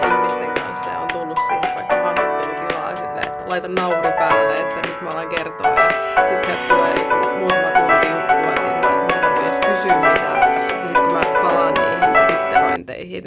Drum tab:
CC |----------------|----------------|----------------|x---------------|
HH |x-x-x-x-x-x-xxx-|x-xxx-x-x-x-xxx-|x-xxx-x-x-x-x-x-|--x-x-x-x-x-x-x-|
SD |----o-------o-o-|----o-------o-o-|----o-------o-o-|----o-------o---|
FT |----------------|----------------|----------------|--o---o--------o|
BD |o---o---o---o---|o---o---o---o---|o---o---o---o---|o---o---o---o---|

CC |----------------|----------------|
HH |x-x-x-x-x-x-x-x-|x-xxx-x-x-x-x-x-|
SD |----o-------o---|----o-------o---|
FT |------o--------o|------o--------o|
BD |o---o---o---o---|o---o---o---o---|